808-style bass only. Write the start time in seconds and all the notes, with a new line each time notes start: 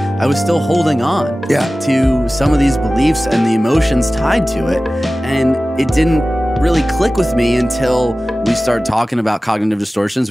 Already playing: G2
2.03 G1
2.46 A1
3.75 A1
4.85 E2
5.89 A1
6.32 B1
6.57 A1